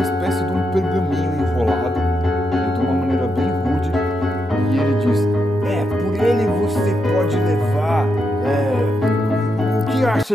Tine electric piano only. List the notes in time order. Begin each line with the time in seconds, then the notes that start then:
0.00 F#2
0.27 F#2
0.55 F#2
0.83 F#2
1.11 F#2
1.40 E2
1.68 F#2
1.96 E2
2.24 F#2
2.52 F#2
2.81 F#2
3.09 F#2
3.37 F#2
3.65 E2
3.93 F#2
4.22 F#2
4.50 G#2
4.78 G#2
5.07 G#2
5.35 G#2
5.63 G#2
5.91 F#2
6.19 G#2
6.47 F#2
6.75 G#2
7.04 G#2
7.32 G#2
7.60 G#2
7.88 G#2
8.17 F#2
8.45 G#2
8.73 G#2
9.02 A2
9.30 A2
9.58 A2
9.86 A2
10.14 A2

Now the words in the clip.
espécie de um pergaminho enrolado, é, de uma maneira bem rude. E ele diz: É, por ele você pode levar. É, o que acha